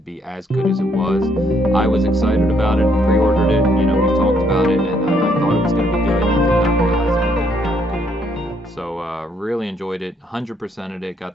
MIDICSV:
0, 0, Header, 1, 6, 480
1, 0, Start_track
1, 0, Key_signature, -3, "minor"
1, 0, Tempo, 571429
1, 423, Time_signature, 4, 2, 24, 8
1, 9521, End_track
2, 0, Start_track
2, 0, Title_t, "Analog synth lead"
2, 0, Program_c, 0, 81
2, 423, Note_on_c, 0, 67, 106
2, 899, Note_off_c, 0, 67, 0
2, 904, Note_on_c, 0, 67, 92
2, 1141, Note_on_c, 0, 72, 105
2, 1154, Note_off_c, 0, 67, 0
2, 2102, Note_off_c, 0, 72, 0
2, 2343, Note_on_c, 0, 72, 104
2, 2822, Note_on_c, 0, 74, 112
2, 2835, Note_off_c, 0, 72, 0
2, 3299, Note_off_c, 0, 74, 0
2, 3304, Note_on_c, 0, 72, 105
2, 3648, Note_off_c, 0, 72, 0
2, 3648, Note_on_c, 0, 70, 105
2, 3782, Note_off_c, 0, 70, 0
2, 3782, Note_on_c, 0, 70, 91
2, 4143, Note_off_c, 0, 70, 0
2, 4262, Note_on_c, 0, 74, 100
2, 4949, Note_off_c, 0, 74, 0
2, 5222, Note_on_c, 0, 72, 119
2, 5703, Note_on_c, 0, 70, 100
2, 5715, Note_off_c, 0, 72, 0
2, 5936, Note_off_c, 0, 70, 0
2, 5941, Note_on_c, 0, 72, 104
2, 6183, Note_on_c, 0, 67, 107
2, 6196, Note_off_c, 0, 72, 0
2, 6904, Note_on_c, 0, 65, 90
2, 6916, Note_off_c, 0, 67, 0
2, 7864, Note_off_c, 0, 65, 0
2, 9521, End_track
3, 0, Start_track
3, 0, Title_t, "Clean electric guitar"
3, 0, Program_c, 1, 27
3, 423, Note_on_c, 1, 72, 75
3, 537, Note_off_c, 1, 72, 0
3, 664, Note_on_c, 1, 67, 65
3, 768, Note_off_c, 1, 67, 0
3, 783, Note_on_c, 1, 63, 68
3, 898, Note_off_c, 1, 63, 0
3, 905, Note_on_c, 1, 60, 74
3, 1008, Note_off_c, 1, 60, 0
3, 1025, Note_on_c, 1, 72, 66
3, 1138, Note_off_c, 1, 72, 0
3, 1264, Note_on_c, 1, 67, 68
3, 1368, Note_off_c, 1, 67, 0
3, 1385, Note_on_c, 1, 63, 74
3, 1499, Note_off_c, 1, 63, 0
3, 1505, Note_on_c, 1, 60, 65
3, 1608, Note_off_c, 1, 60, 0
3, 1625, Note_on_c, 1, 72, 66
3, 1738, Note_off_c, 1, 72, 0
3, 1865, Note_on_c, 1, 67, 74
3, 1968, Note_off_c, 1, 67, 0
3, 1984, Note_on_c, 1, 63, 70
3, 2098, Note_off_c, 1, 63, 0
3, 2105, Note_on_c, 1, 60, 71
3, 2208, Note_off_c, 1, 60, 0
3, 2225, Note_on_c, 1, 72, 69
3, 2338, Note_off_c, 1, 72, 0
3, 2464, Note_on_c, 1, 67, 65
3, 2568, Note_off_c, 1, 67, 0
3, 2585, Note_on_c, 1, 63, 66
3, 2698, Note_off_c, 1, 63, 0
3, 2705, Note_on_c, 1, 60, 67
3, 2808, Note_off_c, 1, 60, 0
3, 2824, Note_on_c, 1, 72, 76
3, 2938, Note_off_c, 1, 72, 0
3, 3065, Note_on_c, 1, 67, 70
3, 3168, Note_off_c, 1, 67, 0
3, 3185, Note_on_c, 1, 63, 65
3, 3298, Note_off_c, 1, 63, 0
3, 3305, Note_on_c, 1, 60, 76
3, 3408, Note_off_c, 1, 60, 0
3, 3425, Note_on_c, 1, 72, 74
3, 3538, Note_off_c, 1, 72, 0
3, 3664, Note_on_c, 1, 67, 71
3, 3768, Note_off_c, 1, 67, 0
3, 3784, Note_on_c, 1, 63, 73
3, 3898, Note_off_c, 1, 63, 0
3, 3904, Note_on_c, 1, 60, 68
3, 4008, Note_off_c, 1, 60, 0
3, 4024, Note_on_c, 1, 72, 67
3, 4138, Note_off_c, 1, 72, 0
3, 4264, Note_on_c, 1, 65, 78
3, 4368, Note_off_c, 1, 65, 0
3, 4385, Note_on_c, 1, 62, 68
3, 4498, Note_off_c, 1, 62, 0
3, 4504, Note_on_c, 1, 58, 69
3, 4608, Note_off_c, 1, 58, 0
3, 4625, Note_on_c, 1, 70, 70
3, 4738, Note_off_c, 1, 70, 0
3, 4865, Note_on_c, 1, 65, 73
3, 4968, Note_off_c, 1, 65, 0
3, 4984, Note_on_c, 1, 62, 74
3, 5098, Note_off_c, 1, 62, 0
3, 5104, Note_on_c, 1, 58, 71
3, 5208, Note_off_c, 1, 58, 0
3, 5222, Note_on_c, 1, 70, 77
3, 5337, Note_off_c, 1, 70, 0
3, 5462, Note_on_c, 1, 65, 71
3, 5567, Note_off_c, 1, 65, 0
3, 5582, Note_on_c, 1, 62, 72
3, 5697, Note_off_c, 1, 62, 0
3, 5702, Note_on_c, 1, 58, 79
3, 5807, Note_off_c, 1, 58, 0
3, 5824, Note_on_c, 1, 70, 74
3, 5938, Note_off_c, 1, 70, 0
3, 6063, Note_on_c, 1, 65, 71
3, 6167, Note_off_c, 1, 65, 0
3, 6183, Note_on_c, 1, 62, 83
3, 6297, Note_off_c, 1, 62, 0
3, 6304, Note_on_c, 1, 58, 71
3, 6408, Note_off_c, 1, 58, 0
3, 6424, Note_on_c, 1, 70, 70
3, 6538, Note_off_c, 1, 70, 0
3, 6664, Note_on_c, 1, 65, 78
3, 6767, Note_off_c, 1, 65, 0
3, 6782, Note_on_c, 1, 62, 70
3, 6897, Note_off_c, 1, 62, 0
3, 6903, Note_on_c, 1, 58, 73
3, 7007, Note_off_c, 1, 58, 0
3, 7024, Note_on_c, 1, 70, 69
3, 7138, Note_off_c, 1, 70, 0
3, 7263, Note_on_c, 1, 65, 75
3, 7367, Note_off_c, 1, 65, 0
3, 7383, Note_on_c, 1, 77, 73
3, 7487, Note_off_c, 1, 77, 0
3, 7504, Note_on_c, 1, 58, 77
3, 7618, Note_off_c, 1, 58, 0
3, 7622, Note_on_c, 1, 70, 83
3, 7737, Note_off_c, 1, 70, 0
3, 7742, Note_on_c, 1, 62, 98
3, 7857, Note_off_c, 1, 62, 0
3, 7862, Note_on_c, 1, 74, 72
3, 7925, Note_off_c, 1, 74, 0
3, 7982, Note_on_c, 1, 62, 69
3, 8097, Note_off_c, 1, 62, 0
3, 9521, End_track
4, 0, Start_track
4, 0, Title_t, "Analog synth pad"
4, 0, Program_c, 2, 89
4, 425, Note_on_c, 2, 55, 79
4, 425, Note_on_c, 2, 63, 89
4, 426, Note_on_c, 2, 60, 74
4, 4231, Note_off_c, 2, 55, 0
4, 4231, Note_off_c, 2, 60, 0
4, 4231, Note_off_c, 2, 63, 0
4, 4261, Note_on_c, 2, 53, 84
4, 4262, Note_on_c, 2, 58, 75
4, 4262, Note_on_c, 2, 62, 94
4, 8069, Note_off_c, 2, 53, 0
4, 8069, Note_off_c, 2, 58, 0
4, 8069, Note_off_c, 2, 62, 0
4, 9521, End_track
5, 0, Start_track
5, 0, Title_t, "Synth arpeggio sound"
5, 0, Program_c, 3, 84
5, 423, Note_on_c, 3, 48, 72
5, 508, Note_off_c, 3, 48, 0
5, 543, Note_on_c, 3, 55, 95
5, 628, Note_off_c, 3, 55, 0
5, 664, Note_on_c, 3, 55, 70
5, 714, Note_off_c, 3, 55, 0
5, 784, Note_on_c, 3, 55, 72
5, 868, Note_off_c, 3, 55, 0
5, 904, Note_on_c, 3, 55, 74
5, 954, Note_off_c, 3, 55, 0
5, 1025, Note_on_c, 3, 58, 71
5, 1109, Note_off_c, 3, 58, 0
5, 1145, Note_on_c, 3, 53, 76
5, 1195, Note_off_c, 3, 53, 0
5, 1264, Note_on_c, 3, 48, 72
5, 1348, Note_off_c, 3, 48, 0
5, 1385, Note_on_c, 3, 55, 91
5, 1468, Note_off_c, 3, 55, 0
5, 1505, Note_on_c, 3, 55, 74
5, 1555, Note_off_c, 3, 55, 0
5, 1625, Note_on_c, 3, 55, 73
5, 1709, Note_off_c, 3, 55, 0
5, 1745, Note_on_c, 3, 55, 69
5, 1795, Note_off_c, 3, 55, 0
5, 1865, Note_on_c, 3, 58, 82
5, 1948, Note_off_c, 3, 58, 0
5, 1986, Note_on_c, 3, 53, 75
5, 2035, Note_off_c, 3, 53, 0
5, 2104, Note_on_c, 3, 48, 75
5, 2188, Note_off_c, 3, 48, 0
5, 2225, Note_on_c, 3, 55, 91
5, 2308, Note_off_c, 3, 55, 0
5, 2344, Note_on_c, 3, 55, 78
5, 2394, Note_off_c, 3, 55, 0
5, 2465, Note_on_c, 3, 55, 74
5, 2548, Note_off_c, 3, 55, 0
5, 2585, Note_on_c, 3, 55, 72
5, 2635, Note_off_c, 3, 55, 0
5, 2704, Note_on_c, 3, 58, 68
5, 2788, Note_off_c, 3, 58, 0
5, 2823, Note_on_c, 3, 53, 77
5, 2874, Note_off_c, 3, 53, 0
5, 2944, Note_on_c, 3, 48, 73
5, 3028, Note_off_c, 3, 48, 0
5, 3064, Note_on_c, 3, 55, 100
5, 3148, Note_off_c, 3, 55, 0
5, 3184, Note_on_c, 3, 55, 73
5, 3234, Note_off_c, 3, 55, 0
5, 3303, Note_on_c, 3, 55, 78
5, 3387, Note_off_c, 3, 55, 0
5, 3423, Note_on_c, 3, 55, 71
5, 3474, Note_off_c, 3, 55, 0
5, 3542, Note_on_c, 3, 58, 73
5, 3627, Note_off_c, 3, 58, 0
5, 3663, Note_on_c, 3, 53, 75
5, 3714, Note_off_c, 3, 53, 0
5, 3783, Note_on_c, 3, 48, 79
5, 3868, Note_off_c, 3, 48, 0
5, 3903, Note_on_c, 3, 55, 104
5, 3987, Note_off_c, 3, 55, 0
5, 4022, Note_on_c, 3, 55, 76
5, 4073, Note_off_c, 3, 55, 0
5, 4141, Note_on_c, 3, 55, 70
5, 4227, Note_off_c, 3, 55, 0
5, 4262, Note_on_c, 3, 53, 79
5, 4313, Note_off_c, 3, 53, 0
5, 4382, Note_on_c, 3, 56, 77
5, 4467, Note_off_c, 3, 56, 0
5, 4504, Note_on_c, 3, 50, 76
5, 4554, Note_off_c, 3, 50, 0
5, 4623, Note_on_c, 3, 46, 74
5, 4707, Note_off_c, 3, 46, 0
5, 4744, Note_on_c, 3, 53, 95
5, 4828, Note_off_c, 3, 53, 0
5, 4864, Note_on_c, 3, 53, 73
5, 4914, Note_off_c, 3, 53, 0
5, 4985, Note_on_c, 3, 53, 78
5, 5068, Note_off_c, 3, 53, 0
5, 5104, Note_on_c, 3, 53, 74
5, 5154, Note_off_c, 3, 53, 0
5, 5224, Note_on_c, 3, 56, 78
5, 5308, Note_off_c, 3, 56, 0
5, 5344, Note_on_c, 3, 50, 74
5, 5395, Note_off_c, 3, 50, 0
5, 5464, Note_on_c, 3, 46, 77
5, 5548, Note_off_c, 3, 46, 0
5, 5584, Note_on_c, 3, 53, 98
5, 5668, Note_off_c, 3, 53, 0
5, 5705, Note_on_c, 3, 53, 80
5, 5755, Note_off_c, 3, 53, 0
5, 5825, Note_on_c, 3, 53, 76
5, 5909, Note_off_c, 3, 53, 0
5, 5945, Note_on_c, 3, 53, 75
5, 5995, Note_off_c, 3, 53, 0
5, 6064, Note_on_c, 3, 56, 70
5, 6148, Note_off_c, 3, 56, 0
5, 6184, Note_on_c, 3, 50, 74
5, 6234, Note_off_c, 3, 50, 0
5, 6304, Note_on_c, 3, 46, 75
5, 6388, Note_off_c, 3, 46, 0
5, 6423, Note_on_c, 3, 53, 100
5, 6508, Note_off_c, 3, 53, 0
5, 6543, Note_on_c, 3, 53, 77
5, 6594, Note_off_c, 3, 53, 0
5, 6664, Note_on_c, 3, 53, 81
5, 6748, Note_off_c, 3, 53, 0
5, 6783, Note_on_c, 3, 53, 73
5, 6834, Note_off_c, 3, 53, 0
5, 6904, Note_on_c, 3, 56, 78
5, 6988, Note_off_c, 3, 56, 0
5, 7024, Note_on_c, 3, 50, 74
5, 7074, Note_off_c, 3, 50, 0
5, 7143, Note_on_c, 3, 46, 79
5, 7228, Note_off_c, 3, 46, 0
5, 7261, Note_on_c, 3, 53, 101
5, 7347, Note_off_c, 3, 53, 0
5, 7382, Note_on_c, 3, 62, 76
5, 7497, Note_off_c, 3, 62, 0
5, 7501, Note_on_c, 3, 50, 75
5, 7586, Note_off_c, 3, 50, 0
5, 7621, Note_on_c, 3, 53, 102
5, 7707, Note_off_c, 3, 53, 0
5, 7742, Note_on_c, 3, 46, 100
5, 7827, Note_off_c, 3, 46, 0
5, 7862, Note_on_c, 3, 58, 75
5, 7947, Note_off_c, 3, 58, 0
5, 7981, Note_on_c, 3, 58, 72
5, 8066, Note_off_c, 3, 58, 0
5, 9521, End_track
6, 0, Start_track
6, 0, Title_t, "Analog synth bass"
6, 0, Program_c, 4, 38
6, 423, Note_on_c, 4, 36, 86
6, 4239, Note_off_c, 4, 36, 0
6, 4263, Note_on_c, 4, 34, 85
6, 8079, Note_off_c, 4, 34, 0
6, 9521, End_track
0, 0, End_of_file